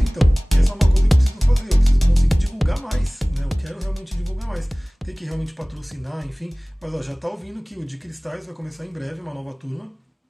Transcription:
0.06 closed hi-hat
0.21 detuned saw bass F1, kick
0.36 closed hi-hat
0.51 detuned saw bass F1, closed hi-hat
0.66 closed hi-hat
0.81 detuned saw bass F1, kick, closed hi-hat
0.96 closed hi-hat
1.11 detuned saw bass C2, kick, closed hi-hat
1.26 closed hi-hat
1.41 detuned saw bass F1, closed hi-hat
1.56 closed hi-hat
1.71 detuned saw bass F1, closed hi-hat
1.86 closed hi-hat
2.01 detuned saw bass F1, closed hi-hat
2.16 closed hi-hat
2.31 detuned saw bass F1, kick, closed hi-hat
2.46 closed hi-hat
2.61 detuned saw bass F1, kick
2.76 closed hi-hat
2.91 detuned saw bass F1, closed hi-hat
3.06 closed hi-hat
3.21 detuned saw bass F1, kick, closed hi-hat
3.36 closed hi-hat
3.51 detuned saw bass C2, kick, closed hi-hat
3.66 closed hi-hat
3.81 detuned saw bass F1, closed hi-hat
3.96 closed hi-hat
4.11 detuned saw bass F1, closed hi-hat
4.26 closed hi-hat
4.41 detuned saw bass F1, closed hi-hat
4.56 closed hi-hat
4.71 detuned saw bass G1, kick, closed hi-hat
4.86 closed hi-hat
5.01 detuned saw bass G1, kick
5.16 closed hi-hat
5.31 detuned saw bass G1, closed hi-hat
5.46 closed hi-hat
5.61 detuned saw bass G1, kick, closed hi-hat
5.76 closed hi-hat
5.91 detuned saw bass D2, kick, closed hi-hat
6.06 closed hi-hat
6.21 detuned saw bass G1, closed hi-hat
6.36 closed hi-hat
6.51 detuned saw bass G1, closed hi-hat
6.66 closed hi-hat
6.81 detuned saw bass G1, closed hi-hat
6.96 closed hi-hat
7.11 detuned saw bass C2, kick, closed hi-hat
7.26 closed hi-hat
7.41 detuned saw bass C2, kick, closed hi-hat
7.56 closed hi-hat
7.71 detuned saw bass C2, closed hi-hat
7.86 closed hi-hat
8.01 detuned saw bass C2, kick, closed hi-hat
8.16 closed hi-hat
8.31 detuned saw bass C2, kick, closed hi-hat
8.46 closed hi-hat
8.61 detuned saw bass G1, closed hi-hat
8.76 closed hi-hat
8.91 detuned saw bass C2, closed hi-hat
9.06 closed hi-hat
9.21 detuned saw bass C2, kick, closed hi-hat
9.36 closed hi-hat

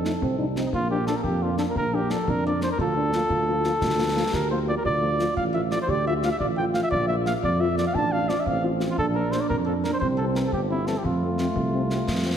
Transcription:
Already playing: tuba F2, cornet A4
0.04 french horn section F3 C4 D#4, euphonium A3, snare
0.21 tuba C2, euphonium C4, concert bass drum
0.38 french horn section F3 C4 D#4, euphonium D4
0.55 french horn section F3 C4 D#4, euphonium C4, snare
0.65 cornet D#4
0.73 tuba A#1, euphonium A#3, cornet F4, concert bass drum
0.90 french horn section F3 A#3 D4, cornet G4
1.07 french horn section F3 A#3 D4, cornet A4, snare
1.16 cornet A#4
1.23 tuba F2, cornet G4, concert bass drum
1.41 french horn section F3 A#3 D4, cornet F4
1.57 french horn section F3 A#3 D4, cornet A4, snare
1.70 cornet A#4
1.76 tuba A#1, cornet A#4, concert bass drum
1.92 french horn section F3 A#3 D4, cornet G4
2.10 french horn section F3 A#3 D4, cornet A4, snare
2.27 tuba F2, euphonium D4, cornet A#4, concert bass drum
2.45 french horn section F3 A#3 D4, cornet D5
2.61 french horn section F3 A#3 D4, cornet C5, snare
2.72 cornet A#4
2.78 tuba D2, euphonium F4, cornet A4, concert bass drum
2.96 french horn section F3 A#3 F4, euphonium D4
3.13 french horn section F3 A#3 F4, euphonium F4, snare
3.30 tuba D2, concert bass drum
3.48 french horn section F3 A#3 F4
3.64 french horn section F3 A#3 F4, snare
3.81 tuba D2, concert bass drum, snare
3.99 french horn section F3 A#3 F4
4.16 french horn section F3 A#3 F4
4.33 tuba D2, euphonium G4, cornet A#4, concert bass drum, snare
4.50 french horn section F3 A#3 F4, cornet C5
4.67 french horn section F3 A#3 F4, cornet D5
4.77 cornet A#4
4.84 tuba D2, euphonium F4, cornet D5, concert bass drum
5.01 french horn section F3 A3 F4
5.18 french horn section F3 A3 F4, snare
5.37 tuba A1, cornet F5, concert bass drum
5.53 french horn section F3 A3 F4, cornet E5
5.71 french horn section F3 A3 F4, cornet D5, snare
5.82 cornet C5
5.88 tuba D2, euphonium G4, cornet D5, concert bass drum
6.06 french horn section F3 A3 F4, cornet E5
6.23 french horn section F3 A3 F4, cornet F5, snare
6.31 cornet E5
6.39 tuba A1, euphonium F4, cornet D5, concert bass drum
6.57 french horn section F3 A3 F4, cornet G5
6.74 french horn section F3 A3 F4, cornet F5, snare
6.83 cornet E5
6.91 tuba A#1, cornet D5, concert bass drum
7.08 french horn section F3 A#3 F4, cornet E5
7.26 french horn section F3 A#3 F4, cornet F5, snare
7.43 tuba F2, cornet D5, concert bass drum
7.60 french horn section F3 A#3 F4, cornet E5
7.77 french horn section F3 A#3 F4, cornet D5, snare
7.87 cornet F5
7.94 tuba A1, euphonium D4, cornet A5, concert bass drum
8.12 french horn section F3 C4 F4, cornet F5
8.29 french horn section F3 C4 F4, cornet D5, snare
8.40 cornet E5
8.46 tuba A1, euphonium C4, cornet F5, concert bass drum
8.63 french horn section F3 C4 F4
8.80 french horn section F3 C4 F4, snare
8.90 cornet F4
8.98 tuba A#1, euphonium D4, cornet A4, concert bass drum
9.15 french horn section F3 A#3 D4, cornet A#4
9.31 french horn section F3 A#3 D4, cornet C5, snare
9.41 cornet D5
9.49 tuba F2, cornet A#4, concert bass drum
9.65 french horn section F3 A#3 D4, cornet A4
9.84 french horn section F3 A#3 D4, cornet A#4, snare
9.93 cornet C5
10.00 tuba C2, euphonium C4, cornet C5, concert bass drum
10.17 french horn section E3 G3 C4, cornet A4
10.35 french horn section E3 G3 C4, cornet A#4, snare
10.47 cornet A4
10.52 tuba G1, cornet G4, concert bass drum
10.70 french horn section E3 G3 C4, cornet E4
10.87 french horn section E3 G3 C4, cornet A4, snare
10.98 cornet G4
11.04 tuba F2, euphonium A3, cornet F4, concert bass drum
11.22 french horn section F3 A3 C4
11.38 french horn section F3 A3 C4, snare
11.56 tuba C2, concert bass drum
11.74 french horn section F3 A3 C4
11.90 french horn section F3 A3 C4, snare
12.07 tuba F2, concert bass drum, snare
12.25 french horn section F3 A3 C4

